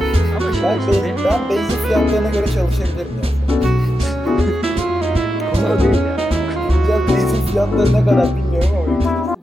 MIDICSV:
0, 0, Header, 1, 6, 480
1, 0, Start_track
1, 0, Tempo, 385109
1, 653, Time_signature, 4, 2, 24, 8
1, 11649, End_track
2, 0, Start_track
2, 0, Title_t, "Muted trumpet"
2, 0, Program_c, 0, 59
2, 11266, Note_on_c, 0, 64, 74
2, 11529, Note_off_c, 0, 64, 0
2, 11555, Note_on_c, 0, 65, 81
2, 11649, Note_off_c, 0, 65, 0
2, 11649, End_track
3, 0, Start_track
3, 0, Title_t, "Tenor saxophone"
3, 0, Program_c, 1, 66
3, 4, Note_on_c, 1, 69, 101
3, 187, Note_on_c, 1, 68, 91
3, 205, Note_off_c, 1, 69, 0
3, 491, Note_off_c, 1, 68, 0
3, 497, Note_on_c, 1, 66, 96
3, 674, Note_on_c, 1, 64, 87
3, 693, Note_off_c, 1, 66, 0
3, 974, Note_on_c, 1, 60, 84
3, 993, Note_off_c, 1, 64, 0
3, 1150, Note_on_c, 1, 59, 88
3, 1169, Note_off_c, 1, 60, 0
3, 1458, Note_on_c, 1, 62, 103
3, 1476, Note_off_c, 1, 59, 0
3, 1645, Note_on_c, 1, 60, 88
3, 1664, Note_off_c, 1, 62, 0
3, 1933, Note_off_c, 1, 60, 0
3, 1941, Note_on_c, 1, 64, 93
3, 2128, Note_on_c, 1, 68, 89
3, 2147, Note_off_c, 1, 64, 0
3, 2294, Note_on_c, 1, 71, 102
3, 2312, Note_off_c, 1, 68, 0
3, 2452, Note_on_c, 1, 69, 88
3, 2471, Note_off_c, 1, 71, 0
3, 2606, Note_on_c, 1, 68, 97
3, 2625, Note_off_c, 1, 69, 0
3, 3071, Note_off_c, 1, 68, 0
3, 4534, Note_on_c, 1, 66, 87
3, 4806, Note_off_c, 1, 66, 0
3, 4821, Note_on_c, 1, 57, 53
3, 5015, Note_on_c, 1, 61, 84
3, 5021, Note_off_c, 1, 57, 0
3, 5307, Note_on_c, 1, 66, 90
3, 5326, Note_off_c, 1, 61, 0
3, 5497, Note_on_c, 1, 68, 93
3, 5516, Note_off_c, 1, 66, 0
3, 5765, Note_off_c, 1, 68, 0
3, 5773, Note_on_c, 1, 64, 99
3, 5964, Note_on_c, 1, 65, 99
3, 5982, Note_off_c, 1, 64, 0
3, 6253, Note_on_c, 1, 63, 98
3, 6272, Note_off_c, 1, 65, 0
3, 6445, Note_on_c, 1, 64, 109
3, 6463, Note_off_c, 1, 63, 0
3, 6733, Note_off_c, 1, 64, 0
3, 6741, Note_on_c, 1, 63, 92
3, 6938, Note_on_c, 1, 61, 91
3, 6957, Note_off_c, 1, 63, 0
3, 7243, Note_on_c, 1, 59, 97
3, 7262, Note_off_c, 1, 61, 0
3, 7410, Note_on_c, 1, 61, 91
3, 7429, Note_off_c, 1, 59, 0
3, 7685, Note_off_c, 1, 61, 0
3, 7693, Note_on_c, 1, 63, 103
3, 7879, Note_on_c, 1, 64, 95
3, 7898, Note_off_c, 1, 63, 0
3, 8163, Note_off_c, 1, 64, 0
3, 8171, Note_on_c, 1, 65, 94
3, 8365, Note_on_c, 1, 66, 100
3, 8384, Note_off_c, 1, 65, 0
3, 9308, Note_off_c, 1, 66, 0
3, 11649, End_track
4, 0, Start_track
4, 0, Title_t, "Grand piano"
4, 0, Program_c, 2, 0
4, 0, Note_on_c, 2, 59, 73
4, 0, Note_on_c, 2, 61, 64
4, 0, Note_on_c, 2, 64, 65
4, 0, Note_on_c, 2, 66, 64
4, 0, Note_on_c, 2, 69, 79
4, 136, Note_off_c, 2, 61, 0
4, 137, Note_off_c, 2, 59, 0
4, 140, Note_off_c, 2, 66, 0
4, 141, Note_off_c, 2, 64, 0
4, 144, Note_off_c, 2, 69, 0
4, 2425, Note_on_c, 2, 59, 81
4, 2429, Note_on_c, 2, 61, 74
4, 2432, Note_on_c, 2, 64, 75
4, 2435, Note_on_c, 2, 63, 69
4, 2440, Note_on_c, 2, 68, 87
4, 2568, Note_off_c, 2, 59, 0
4, 2570, Note_off_c, 2, 61, 0
4, 2572, Note_off_c, 2, 64, 0
4, 2573, Note_off_c, 2, 63, 0
4, 2576, Note_off_c, 2, 68, 0
4, 4337, Note_on_c, 2, 59, 70
4, 4342, Note_on_c, 2, 61, 65
4, 4344, Note_on_c, 2, 66, 67
4, 4348, Note_on_c, 2, 62, 63
4, 4349, Note_on_c, 2, 69, 80
4, 4485, Note_off_c, 2, 59, 0
4, 4487, Note_off_c, 2, 61, 0
4, 4488, Note_off_c, 2, 66, 0
4, 4490, Note_off_c, 2, 62, 0
4, 4491, Note_off_c, 2, 69, 0
4, 5308, Note_on_c, 2, 62, 67
4, 5310, Note_on_c, 2, 59, 71
4, 5314, Note_on_c, 2, 65, 66
4, 5317, Note_on_c, 2, 64, 68
4, 5323, Note_on_c, 2, 68, 83
4, 5450, Note_off_c, 2, 62, 0
4, 5451, Note_off_c, 2, 59, 0
4, 5453, Note_off_c, 2, 65, 0
4, 5454, Note_off_c, 2, 64, 0
4, 5458, Note_off_c, 2, 68, 0
4, 7224, Note_on_c, 2, 57, 74
4, 7227, Note_on_c, 2, 59, 68
4, 7229, Note_on_c, 2, 61, 66
4, 7233, Note_on_c, 2, 64, 66
4, 7236, Note_on_c, 2, 68, 79
4, 7367, Note_off_c, 2, 57, 0
4, 7369, Note_off_c, 2, 59, 0
4, 7370, Note_off_c, 2, 61, 0
4, 7372, Note_off_c, 2, 64, 0
4, 7373, Note_off_c, 2, 68, 0
4, 8822, Note_on_c, 2, 57, 76
4, 8823, Note_on_c, 2, 64, 72
4, 8824, Note_on_c, 2, 62, 65
4, 8826, Note_on_c, 2, 60, 67
4, 8829, Note_on_c, 2, 66, 84
4, 9097, Note_off_c, 2, 57, 0
4, 9098, Note_off_c, 2, 64, 0
4, 9099, Note_off_c, 2, 60, 0
4, 9099, Note_off_c, 2, 62, 0
4, 9101, Note_off_c, 2, 66, 0
4, 9610, Note_on_c, 2, 57, 75
4, 9618, Note_on_c, 2, 59, 70
4, 9621, Note_on_c, 2, 62, 63
4, 9622, Note_on_c, 2, 65, 70
4, 9625, Note_on_c, 2, 69, 82
4, 9759, Note_off_c, 2, 57, 0
4, 9763, Note_off_c, 2, 59, 0
4, 9764, Note_off_c, 2, 62, 0
4, 9765, Note_off_c, 2, 65, 0
4, 9767, Note_off_c, 2, 69, 0
4, 10096, Note_on_c, 2, 59, 86
4, 10098, Note_on_c, 2, 62, 79
4, 10101, Note_on_c, 2, 60, 81
4, 10109, Note_on_c, 2, 64, 82
4, 10111, Note_on_c, 2, 67, 97
4, 10242, Note_off_c, 2, 59, 0
4, 10243, Note_off_c, 2, 62, 0
4, 10244, Note_off_c, 2, 60, 0
4, 10248, Note_off_c, 2, 64, 0
4, 10249, Note_off_c, 2, 67, 0
4, 11049, Note_on_c, 2, 60, 64
4, 11050, Note_on_c, 2, 59, 69
4, 11055, Note_on_c, 2, 62, 68
4, 11055, Note_on_c, 2, 67, 77
4, 11056, Note_on_c, 2, 64, 66
4, 11649, Note_off_c, 2, 59, 0
4, 11649, Note_off_c, 2, 60, 0
4, 11649, Note_off_c, 2, 62, 0
4, 11649, Note_off_c, 2, 64, 0
4, 11649, Note_off_c, 2, 67, 0
4, 11649, End_track
5, 0, Start_track
5, 0, Title_t, "Upright bass"
5, 0, Program_c, 3, 32
5, 1, Note_on_c, 3, 37, 65
5, 155, Note_off_c, 3, 37, 0
5, 170, Note_on_c, 3, 40, 99
5, 637, Note_off_c, 3, 40, 0
5, 659, Note_on_c, 3, 44, 78
5, 1123, Note_off_c, 3, 44, 0
5, 1134, Note_on_c, 3, 42, 90
5, 1601, Note_off_c, 3, 42, 0
5, 1616, Note_on_c, 3, 40, 85
5, 2081, Note_off_c, 3, 40, 0
5, 2102, Note_on_c, 3, 38, 93
5, 2565, Note_off_c, 3, 38, 0
5, 2577, Note_on_c, 3, 37, 84
5, 3042, Note_off_c, 3, 37, 0
5, 3062, Note_on_c, 3, 35, 91
5, 3525, Note_off_c, 3, 35, 0
5, 3538, Note_on_c, 3, 39, 81
5, 3694, Note_off_c, 3, 39, 0
5, 3694, Note_on_c, 3, 37, 55
5, 3841, Note_off_c, 3, 37, 0
5, 3849, Note_on_c, 3, 35, 65
5, 4001, Note_off_c, 3, 35, 0
5, 4021, Note_on_c, 3, 37, 97
5, 4484, Note_off_c, 3, 37, 0
5, 4506, Note_on_c, 3, 35, 89
5, 4967, Note_off_c, 3, 35, 0
5, 4980, Note_on_c, 3, 38, 85
5, 5444, Note_off_c, 3, 38, 0
5, 5461, Note_on_c, 3, 40, 88
5, 5924, Note_off_c, 3, 40, 0
5, 5938, Note_on_c, 3, 41, 99
5, 6403, Note_off_c, 3, 41, 0
5, 6417, Note_on_c, 3, 45, 83
5, 6882, Note_off_c, 3, 45, 0
5, 6899, Note_on_c, 3, 44, 95
5, 7363, Note_off_c, 3, 44, 0
5, 7379, Note_on_c, 3, 40, 89
5, 7842, Note_off_c, 3, 40, 0
5, 7860, Note_on_c, 3, 39, 99
5, 8323, Note_off_c, 3, 39, 0
5, 8338, Note_on_c, 3, 38, 88
5, 8801, Note_off_c, 3, 38, 0
5, 8812, Note_on_c, 3, 36, 98
5, 9278, Note_off_c, 3, 36, 0
5, 9301, Note_on_c, 3, 31, 89
5, 9762, Note_off_c, 3, 31, 0
5, 9772, Note_on_c, 3, 35, 98
5, 10237, Note_off_c, 3, 35, 0
5, 10259, Note_on_c, 3, 36, 81
5, 10721, Note_off_c, 3, 36, 0
5, 10736, Note_on_c, 3, 38, 88
5, 11199, Note_off_c, 3, 38, 0
5, 11219, Note_on_c, 3, 40, 83
5, 11649, Note_off_c, 3, 40, 0
5, 11649, End_track
6, 0, Start_track
6, 0, Title_t, "Drums"
6, 164, Note_on_c, 9, 44, 68
6, 166, Note_on_c, 9, 38, 64
6, 170, Note_on_c, 9, 36, 23
6, 289, Note_off_c, 9, 44, 0
6, 290, Note_off_c, 9, 38, 0
6, 295, Note_off_c, 9, 36, 0
6, 485, Note_on_c, 9, 38, 42
6, 610, Note_off_c, 9, 38, 0
6, 655, Note_on_c, 9, 36, 25
6, 661, Note_on_c, 9, 25, 49
6, 661, Note_on_c, 9, 38, 45
6, 779, Note_off_c, 9, 36, 0
6, 786, Note_off_c, 9, 38, 0
6, 1137, Note_on_c, 9, 36, 23
6, 1143, Note_on_c, 9, 44, 59
6, 1144, Note_on_c, 9, 38, 60
6, 1261, Note_off_c, 9, 36, 0
6, 1267, Note_off_c, 9, 44, 0
6, 1268, Note_off_c, 9, 38, 0
6, 1452, Note_on_c, 9, 38, 38
6, 1576, Note_off_c, 9, 38, 0
6, 1615, Note_off_c, 9, 25, 0
6, 1615, Note_on_c, 9, 25, 52
6, 1615, Note_on_c, 9, 38, 46
6, 1616, Note_on_c, 9, 36, 22
6, 1740, Note_off_c, 9, 38, 0
6, 1741, Note_off_c, 9, 36, 0
6, 2101, Note_on_c, 9, 36, 20
6, 2105, Note_on_c, 9, 44, 69
6, 2107, Note_on_c, 9, 38, 65
6, 2225, Note_off_c, 9, 36, 0
6, 2230, Note_off_c, 9, 44, 0
6, 2231, Note_off_c, 9, 38, 0
6, 2579, Note_off_c, 9, 25, 0
6, 2579, Note_on_c, 9, 25, 56
6, 2579, Note_on_c, 9, 38, 47
6, 2580, Note_on_c, 9, 36, 20
6, 2704, Note_off_c, 9, 38, 0
6, 2705, Note_off_c, 9, 36, 0
6, 2892, Note_on_c, 9, 38, 52
6, 3016, Note_off_c, 9, 38, 0
6, 3061, Note_on_c, 9, 36, 22
6, 3061, Note_on_c, 9, 44, 54
6, 3063, Note_on_c, 9, 38, 59
6, 3185, Note_off_c, 9, 36, 0
6, 3186, Note_off_c, 9, 44, 0
6, 3187, Note_off_c, 9, 38, 0
6, 3370, Note_on_c, 9, 38, 38
6, 3495, Note_off_c, 9, 38, 0
6, 3534, Note_off_c, 9, 25, 0
6, 3534, Note_on_c, 9, 25, 52
6, 3534, Note_on_c, 9, 38, 46
6, 3539, Note_on_c, 9, 36, 23
6, 3658, Note_off_c, 9, 38, 0
6, 3664, Note_off_c, 9, 36, 0
6, 4021, Note_on_c, 9, 36, 29
6, 4021, Note_on_c, 9, 44, 57
6, 4022, Note_on_c, 9, 38, 64
6, 4146, Note_off_c, 9, 36, 0
6, 4146, Note_off_c, 9, 44, 0
6, 4147, Note_off_c, 9, 38, 0
6, 4333, Note_on_c, 9, 38, 40
6, 4458, Note_off_c, 9, 38, 0
6, 4502, Note_on_c, 9, 36, 21
6, 4503, Note_off_c, 9, 25, 0
6, 4503, Note_on_c, 9, 25, 58
6, 4503, Note_on_c, 9, 38, 49
6, 4626, Note_off_c, 9, 36, 0
6, 4628, Note_off_c, 9, 38, 0
6, 4980, Note_on_c, 9, 44, 59
6, 4981, Note_on_c, 9, 36, 22
6, 4982, Note_on_c, 9, 38, 67
6, 5105, Note_off_c, 9, 44, 0
6, 5106, Note_off_c, 9, 36, 0
6, 5106, Note_off_c, 9, 38, 0
6, 5461, Note_on_c, 9, 36, 24
6, 5463, Note_off_c, 9, 25, 0
6, 5463, Note_on_c, 9, 25, 48
6, 5463, Note_on_c, 9, 38, 47
6, 5585, Note_off_c, 9, 36, 0
6, 5587, Note_off_c, 9, 38, 0
6, 5764, Note_on_c, 9, 38, 63
6, 5889, Note_off_c, 9, 38, 0
6, 5936, Note_on_c, 9, 44, 58
6, 5938, Note_on_c, 9, 38, 67
6, 5940, Note_on_c, 9, 36, 20
6, 6061, Note_off_c, 9, 44, 0
6, 6062, Note_off_c, 9, 38, 0
6, 6065, Note_off_c, 9, 36, 0
6, 6247, Note_on_c, 9, 38, 44
6, 6372, Note_off_c, 9, 38, 0
6, 6417, Note_off_c, 9, 25, 0
6, 6417, Note_on_c, 9, 25, 55
6, 6417, Note_on_c, 9, 38, 51
6, 6419, Note_on_c, 9, 36, 22
6, 6542, Note_off_c, 9, 38, 0
6, 6543, Note_off_c, 9, 36, 0
6, 6902, Note_on_c, 9, 36, 23
6, 6903, Note_on_c, 9, 44, 60
6, 6904, Note_on_c, 9, 38, 62
6, 7026, Note_off_c, 9, 36, 0
6, 7027, Note_off_c, 9, 44, 0
6, 7028, Note_off_c, 9, 38, 0
6, 7204, Note_on_c, 9, 38, 40
6, 7209, Note_on_c, 9, 36, 50
6, 7328, Note_off_c, 9, 38, 0
6, 7334, Note_off_c, 9, 36, 0
6, 7379, Note_off_c, 9, 25, 0
6, 7379, Note_on_c, 9, 25, 53
6, 7379, Note_on_c, 9, 38, 48
6, 7380, Note_on_c, 9, 36, 25
6, 7504, Note_off_c, 9, 38, 0
6, 7505, Note_off_c, 9, 36, 0
6, 7696, Note_on_c, 9, 38, 45
6, 7820, Note_off_c, 9, 38, 0
6, 7861, Note_on_c, 9, 36, 22
6, 7861, Note_on_c, 9, 44, 63
6, 7862, Note_on_c, 9, 38, 71
6, 7986, Note_off_c, 9, 36, 0
6, 7986, Note_off_c, 9, 44, 0
6, 7987, Note_off_c, 9, 38, 0
6, 8338, Note_on_c, 9, 36, 24
6, 8343, Note_off_c, 9, 25, 0
6, 8343, Note_on_c, 9, 25, 54
6, 8343, Note_on_c, 9, 38, 50
6, 8463, Note_off_c, 9, 36, 0
6, 8468, Note_off_c, 9, 38, 0
6, 8816, Note_on_c, 9, 36, 28
6, 8816, Note_on_c, 9, 44, 57
6, 8818, Note_on_c, 9, 38, 65
6, 8941, Note_off_c, 9, 36, 0
6, 8941, Note_off_c, 9, 44, 0
6, 8942, Note_off_c, 9, 38, 0
6, 9133, Note_on_c, 9, 38, 40
6, 9258, Note_off_c, 9, 38, 0
6, 9298, Note_off_c, 9, 25, 0
6, 9298, Note_on_c, 9, 25, 54
6, 9298, Note_on_c, 9, 36, 27
6, 9298, Note_on_c, 9, 38, 48
6, 9422, Note_off_c, 9, 36, 0
6, 9423, Note_off_c, 9, 38, 0
6, 9778, Note_on_c, 9, 36, 26
6, 9780, Note_on_c, 9, 44, 55
6, 9781, Note_on_c, 9, 38, 74
6, 9903, Note_off_c, 9, 36, 0
6, 9905, Note_off_c, 9, 44, 0
6, 9906, Note_off_c, 9, 38, 0
6, 10257, Note_off_c, 9, 25, 0
6, 10257, Note_on_c, 9, 25, 53
6, 10257, Note_on_c, 9, 38, 46
6, 10258, Note_on_c, 9, 36, 27
6, 10382, Note_off_c, 9, 38, 0
6, 10383, Note_off_c, 9, 36, 0
6, 10730, Note_on_c, 9, 44, 51
6, 10731, Note_on_c, 9, 38, 60
6, 10736, Note_on_c, 9, 36, 26
6, 10854, Note_off_c, 9, 44, 0
6, 10855, Note_off_c, 9, 38, 0
6, 10861, Note_off_c, 9, 36, 0
6, 11218, Note_off_c, 9, 25, 0
6, 11218, Note_on_c, 9, 25, 43
6, 11218, Note_on_c, 9, 36, 20
6, 11218, Note_on_c, 9, 38, 46
6, 11342, Note_off_c, 9, 36, 0
6, 11342, Note_off_c, 9, 38, 0
6, 11649, Note_off_c, 9, 25, 0
6, 11649, End_track
0, 0, End_of_file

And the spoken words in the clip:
Ama şöyle Ben, işte ben, be- ben benzin fiyatlarına göre çalışabilirim ya şu an. konu o değil ya. Güncel benzin fiyatları ne kadar bilmiyorum ama yüksekse